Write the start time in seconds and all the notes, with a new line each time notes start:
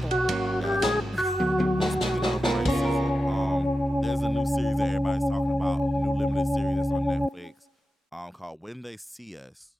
Already playing: B1
0.11 F#4, ride
0.28 G#1 F#3 A#3 C#4, kick, ride
0.64 G4
0.82 A#1 G#4, kick, snare, hi-hat pedal, ride
1.02 G#1
1.18 F#1 F#4
1.40 D2, high tom
1.60 high tom
1.80 snare
2.00 B1, snare, hi-hat pedal
2.22 snare
2.43 B3 F4 A#4, snare
2.60 B3
2.65 C#2 C#4, kick, crash
2.73 F4
2.85 A#4